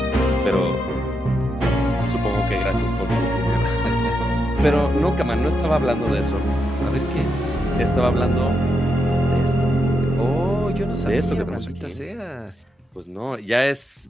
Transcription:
0.00 1.64 C2 medium
0.00 4.58 A#3 medium
0.00 1.63 C4 medium
0.00 1.62 G4 medium
0.00 1.59 A#4 medium
0.00 0.11 D#5 loud
0.00 1.62 D#5 medium
0.00 0.14 D#6 loud
0.13 0.21 C2 loud
0.13 0.28 C2 loud
0.13 0.36 C2 loud
0.13 0.22 C3 medium
0.13 0.48 A#3 loud
0.13 0.40 A#3 medium
0.13 0.48 C4 loud
0.13 0.40 C4 medium
0.13 1.25 C5 loud
0.13 1.26 C6 loud
0.50 0.65 C2 medium
0.50 0.58 C2 medium
0.50 0.74 C2 medium
0.50 0.59 C3 medium
0.50 0.60 G3 medium
0.50 0.60 A#3 medium
0.87 0.95 C2 medium
0.87 1.02 C2 medium
0.87 1.10 C3 medium
0.87 0.96 C3 medium
0.87 0.96 D#3 medium
0.87 0.97 G3 medium
1.24 1.32 C2 medium
1.24 1.39 C2 medium
1.24 1.47 C3 medium
1.24 1.34 C3 medium
1.24 1.33 G3 medium
1.24 1.33 A#3 medium
1.61 1.69 A#1 medium
1.61 1.76 A#1 loud
1.61 4.61 A#1 medium
1.61 1.84 A#2 loud
1.61 1.70 A#2 loud
1.61 1.88 A#3 medium
1.61 1.97 A#3 medium
1.61 1.88 C#4 medium
1.61 1.97 C#4 loud
1.61 7.56 C#4 medium
1.61 3.06 F4 loud
1.61 7.54 F4 medium
1.61 7.55 C#5 medium
1.61 3.06 F5 loud
1.61 riser medium
1.98 2.06 A#1 medium
1.98 2.13 A#1 medium
1.98 2.08 A#2 medium
1.98 2.07 F3 medium
1.98 2.21 A#3 medium
1.98 2.08 A#3 medium
2.35 2.58 A#2 medium
2.72 2.87 A#1 medium
2.72 2.81 A#1 medium
2.72 2.95 A#2 medium
2.72 2.81 A#2 medium
2.72 2.81 F3 medium
2.72 2.81 A#3 medium
3.08 3.17 A#1 medium
3.08 3.24 A#1 medium
3.08 3.32 A#2 medium
3.08 3.18 A#2 medium
3.08 3.37 A#3 medium
3.08 3.45 A#3 medium
3.08 5.28 C#4 medium
3.08 3.45 C#4 medium
3.08 3.37 C#4 medium
3.08 4.59 A#4 loud
3.08 5.27 C#5 medium
3.08 4.55 A#5 loud
3.46 3.54 A#1 medium
3.46 3.62 A#1 medium
3.46 3.69 A#2 medium
3.46 3.55 A#2 medium
3.46 3.56 F3 medium
3.46 3.56 A#3 medium
3.83 3.91 A#1 medium
3.83 3.99 A#1 medium
3.83 3.93 A#2 medium
3.83 3.92 C#3 medium
3.83 3.92 F3 medium
3.83 4.07 A#3 medium
4.20 4.28 A#1 medium
4.20 4.36 A#1 medium
4.20 4.30 A#2 medium
4.20 4.29 F3 medium
4.20 4.28 A#3 medium
4.20 4.43 A#3 medium
4.57 4.65 C#2 medium
4.57 4.73 C#2 medium
4.57 4.81 C#2 loud
4.57 7.55 C#2 medium
4.57 4.66 C#3 medium
4.57 4.93 F3 medium
4.57 7.55 F3 medium
4.57 4.85 F3 medium
4.57 4.93 C#4 medium
4.57 4.85 C#4 medium
4.57 7.14 G#4 medium
4.57 7.14 G#5 medium
4.94 5.03 C#2 medium
4.94 5.10 C#2 soft
4.94 5.02 C#3 medium
4.94 5.03 C#3 medium
4.94 5.18 C#3 medium
4.94 5.03 G#3 medium
5.31 5.55 C#2 medium
5.31 5.66 F3 medium
5.68 5.84 C#2 medium
5.68 5.77 C#2 medium
5.68 5.92 C#2 medium
5.68 5.77 C#3 medium
5.68 5.77 C#3 soft
5.68 6.06 D#3 medium
5.68 5.77 G#3 soft
6.06 6.14 C#2 medium
6.06 6.21 C#2 medium
6.06 6.29 C#2 loud
6.06 6.15 C#3 medium
6.06 6.41 F3 medium
6.06 6.44 F3 medium
6.06 6.41 C#4 medium
6.06 7.51 C#4 soft
6.06 7.51 C#5 soft
6.43 6.51 C#2 soft
6.43 6.66 C#2 medium
6.43 6.59 C#2 medium
6.43 6.52 C#3 medium
6.43 6.80 G#3 medium
6.43 6.52 G#3 medium
6.80 6.89 C#2 medium
6.80 6.96 C#2 soft
6.80 6.88 C#3 soft
6.80 7.03 C#3 medium
6.80 6.89 C#3 medium
6.80 7.18 F3 medium
6.80 6.90 F3 medium
7.18 7.26 C#2 medium
7.18 7.33 C#2 medium
7.18 7.40 C#3 medium
7.18 7.26 C#3 soft
7.18 7.27 C#3 medium
7.18 7.55 D#3 medium
7.18 7.27 G#3 medium
7.54 11.27 F1 medium
7.54 11.28 F1 medium
7.54 11.27 F2 medium
7.54 11.27 G#3 medium
7.54 11.28 G#3 medium
7.54 11.27 C4 medium
7.54 11.27 F4 medium
7.54 11.28 G#4 medium
7.54 11.27 F5 medium
7.54 11.28 F5 medium
7.54 11.27 F6 medium
7.54 impact medium

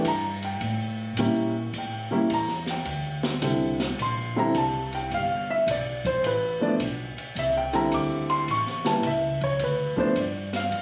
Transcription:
0.05 0.59 G2 medium
0.05 0.43 A#5 medium
0.05 kick soft
0.05 hi-hat pedal medium
0.05 ride medium
0.43 1.14 G5 medium
0.43 ride soft
0.61 1.15 A2 medium
0.61 kick soft
0.61 ride medium
1.17 1.72 A#2 medium
1.17 1.52 G3 medium
1.17 1.52 A#3 medium
1.17 1.52 C#4 medium
1.17 1.53 E4 medium
1.17 kick soft
1.17 hi-hat pedal medium
1.17 ride medium
1.73 2.28 A2 medium
1.73 kick soft
1.73 ride medium
1.78 2.28 G5 medium
2.11 2.28 G3 medium
2.11 2.28 A#3 medium
2.11 2.28 C#4 medium
2.11 2.29 E4 medium
2.30 2.84 E2 medium
2.30 2.68 A#5 loud
2.30 kick soft
2.30 hi-hat pedal medium
2.30 ride medium
2.48 snare soft
2.67 snare soft
2.67 ride soft
2.71 3.40 G5 medium
2.85 3.40 D2 medium
2.85 kick soft
2.85 ride medium
3.23 snare medium
3.42 3.96 C2 loud
3.42 3.76 D3 medium
3.42 3.76 G3 medium
3.42 3.77 C4 medium
3.42 3.77 E4 medium
3.42 kick soft
3.42 hi-hat pedal medium
3.42 ride medium
3.80 snare medium
3.80 ride soft
3.98 4.53 A#1 medium
3.98 4.37 C6 medium
3.98 kick soft
3.98 ride medium
4.36 4.53 D3 medium
4.36 4.53 G3 medium
4.36 4.53 C4 medium
4.36 4.54 E4 medium
4.36 4.56 A#5 medium
4.54 5.09 C2 loud
4.54 4.93 A5 medium
4.54 kick soft
4.54 hi-hat pedal soft
4.54 ride medium
4.93 5.11 G5 medium
4.93 ride soft
5.11 5.65 G1 medium
5.11 5.49 F5 medium
5.11 kick soft
5.11 ride soft
5.50 5.67 E5 medium
5.67 6.21 B1 medium
5.67 kick soft
5.67 hi-hat pedal medium
5.67 ride medium
5.71 6.05 D5 medium
6.05 6.24 C5 medium
6.05 kick medium
6.05 ride soft
6.23 6.77 A1 medium
6.23 6.61 B4 medium
6.23 kick soft
6.23 ride medium
6.60 6.77 F3 medium
6.60 6.78 A3 medium
6.60 6.78 B3 medium
6.60 6.78 D4 medium
6.60 6.73 D5 medium
6.79 7.14 B1 medium
6.79 kick soft
6.79 hi-hat pedal medium
6.79 ride medium
7.17 muted upright bass stroke soft
7.17 ride soft
7.35 7.90 C2 medium
7.35 7.55 E5 medium
7.35 kick soft
7.35 ride medium
7.57 7.74 G5 medium
7.73 8.44 D3 medium
7.73 8.45 G3 medium
7.73 8.45 C4 medium
7.73 8.45 E4 medium
7.73 7.92 A#5 medium
7.73 ride medium
7.92 8.46 D2 medium
7.92 8.29 D6 loud
7.92 kick soft
7.92 hi-hat pedal medium
7.92 ride medium
8.29 8.47 C6 loud
8.29 ride soft
8.48 9.02 A1 medium
8.48 8.85 C#6 loud
8.48 kick soft
8.48 ride medium
8.67 snare soft
8.85 9.02 E3 medium
8.85 9.02 G3 medium
8.85 9.02 A#3 medium
8.85 9.03 E4 medium
8.85 9.04 A5 medium
8.85 snare soft
8.85 ride soft
9.03 9.58 C#2 medium
9.03 kick soft
9.03 hi-hat pedal medium
9.03 ride medium
9.07 9.42 E5 medium
9.41 9.60 C#5 medium
9.41 kick medium
9.41 ride soft
9.59 9.94 D2 medium
9.59 kick soft
9.59 ride medium
9.64 9.98 B4 medium
9.96 10.13 F3 medium
9.96 10.14 A3 medium
9.96 10.14 B3 medium
9.96 10.14 D4 medium
9.96 10.17 C5 medium
9.96 muted upright bass stroke soft
9.96 kick medium
10.16 10.70 G2 loud
10.16 kick soft
10.16 hi-hat pedal medium
10.16 ride medium
10.20 10.54 D5 medium
10.53 10.82 F5 medium
10.53 snare soft
10.53 ride medium
10.71 10.82 F2 medium
10.71 kick soft
10.71 ride medium

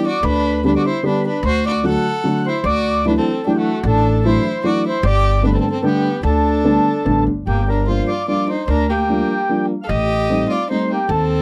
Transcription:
0.05 0.23 F#4 medium
0.05 0.24 D5 loud
0.23 0.75 D2 loud
0.23 0.62 D4 loud
0.23 0.64 B4 loud
0.64 0.84 D3 medium
0.64 0.84 G3 medium
0.64 0.85 B3 medium
0.64 0.85 D4 medium
0.64 0.74 D4 medium
0.64 0.85 G4 medium
0.64 0.74 B4 medium
0.75 0.85 F#4 medium
0.75 0.85 D5 medium
0.86 1.03 E4 medium
0.86 1.04 C5 medium
1.03 1.24 D3 medium
1.03 1.24 G3 medium
1.03 1.24 B3 medium
1.03 1.24 D4 medium
1.03 1.24 G4 medium
1.03 1.25 B4 medium
1.26 1.43 D4 medium
1.26 1.45 B4 loud
1.43 1.95 D2 loud
1.43 1.64 F#4 loud
1.43 1.64 C5 loud
1.66 1.83 F#4 medium
1.66 1.85 D5 medium
1.83 2.04 D3 medium
1.83 2.04 F#3 medium
1.83 2.05 A3 medium
1.83 2.05 D4 medium
1.83 2.05 F#4 medium
1.83 2.43 A4 medium
1.83 2.48 F#5 loud
2.24 2.45 D3 medium
2.24 2.45 F#3 medium
2.24 2.45 A3 soft
2.24 2.45 D4 medium
2.24 2.45 F#4 medium
2.46 2.64 E4 medium
2.46 2.65 C5 medium
2.64 3.16 D2 loud
2.64 3.03 F#4 medium
2.64 3.07 D5 loud
3.05 3.26 E3 medium
3.05 3.26 F#3 soft
3.05 3.26 A3 medium
3.05 3.26 D4 medium
3.05 3.16 D4 medium
3.05 3.26 E4 medium
3.05 3.17 B4 medium
3.17 3.44 C4 medium
3.17 3.47 A4 medium
3.46 3.67 E3 medium
3.46 3.67 F#3 soft
3.46 3.67 A3 medium
3.46 3.55 D4 medium
3.46 3.67 D4 medium
3.46 3.67 E4 medium
3.46 3.57 G4 medium
3.56 3.84 A3 medium
3.56 3.86 F#4 medium
3.83 4.35 A1 loud
3.83 4.23 D4 medium
3.83 4.26 A4 medium
4.25 4.46 E3 medium
4.25 4.46 F#3 medium
4.25 4.46 A3 medium
4.25 4.46 D4 medium
4.25 4.46 E4 medium
4.25 4.62 E4 medium
4.25 4.66 C5 medium
4.64 4.85 E3 medium
4.64 4.85 F#3 medium
4.64 4.85 A3 medium
4.64 4.85 D4 medium
4.64 4.85 E4 medium
4.64 4.84 F#4 medium
4.64 4.84 D5 medium
4.87 5.03 E4 medium
4.87 5.06 C5 loud
5.03 5.55 G1 loud
5.03 5.42 G4 loud
5.03 5.46 D5 loud
5.43 5.65 D3 medium
5.43 5.64 G3 medium
5.43 5.64 A3 medium
5.43 5.65 B3 medium
5.43 5.65 D4 medium
5.43 5.53 D4 medium
5.43 5.56 B4 medium
5.54 5.60 C4 medium
5.54 5.59 A4 medium
5.61 5.68 C4 medium
5.61 5.69 A4 medium
5.71 5.84 C4 medium
5.71 5.85 A4 medium
5.82 6.04 D3 medium
5.82 6.04 G3 medium
5.82 6.04 A3 medium
5.82 6.04 B3 medium
5.82 6.22 B3 medium
5.82 6.04 D4 medium
5.82 6.21 G4 medium
6.23 6.77 D2 loud
6.23 7.24 D4 medium
6.23 7.24 A4 loud
6.64 6.86 D3 medium
6.64 6.86 G3 medium
6.64 6.86 A3 medium
6.64 6.86 B3 medium
6.64 6.86 D4 medium
7.05 7.25 A1 medium
7.05 7.27 D3 medium
7.05 7.27 G3 medium
7.05 7.27 A3 medium
7.05 7.27 B3 medium
7.05 7.27 D4 medium
7.27 7.45 G1 medium
7.47 8.00 G1 medium
7.47 7.67 A#3 medium
7.47 7.69 G4 medium
7.69 7.87 D4 medium
7.69 7.88 A#4 medium
7.87 8.09 F3 medium
7.87 8.09 G3 soft
7.87 8.09 A#3 medium
7.87 8.09 D4 medium
7.87 8.07 F4 medium
7.87 8.10 C5 medium
8.08 8.27 F4 medium
8.08 8.26 D5 medium
8.28 8.49 F3 medium
8.28 8.49 G3 soft
8.28 8.49 A#3 soft
8.28 8.49 D4 medium
8.28 8.48 F4 medium
8.28 8.50 D5 medium
8.49 8.67 D#4 medium
8.49 8.69 C5 medium
8.68 9.20 D2 loud
8.68 8.88 D4 medium
8.68 8.90 A#4 medium
8.90 9.66 A#3 medium
8.90 9.66 G4 medium
9.09 9.30 F3 medium
9.09 9.30 G3 medium
9.09 9.30 A#3 medium
9.09 9.30 D4 medium
9.49 9.70 F3 medium
9.49 9.71 G3 medium
9.49 9.70 A#3 medium
9.49 9.71 D4 medium
9.82 9.88 A4 medium
9.82 9.89 F5 medium
9.89 10.41 A1 loud
9.89 10.46 G4 medium
9.89 10.52 D#5 loud
10.29 10.51 G3 medium
10.29 10.50 A3 medium
10.29 10.51 C4 medium
10.29 10.51 D#4 medium
10.50 10.68 F4 medium
10.50 10.68 D5 medium
10.70 10.91 G3 medium
10.70 10.91 A3 soft
10.70 10.91 C4 medium
10.70 10.90 D#4 medium
10.70 10.91 D#4 medium
10.70 10.91 C5 medium
10.91 11.09 A#3 medium
10.91 11.10 G4 medium
11.09 11.42 D#2 loud
11.09 11.42 C4 loud
11.09 11.42 A4 loud

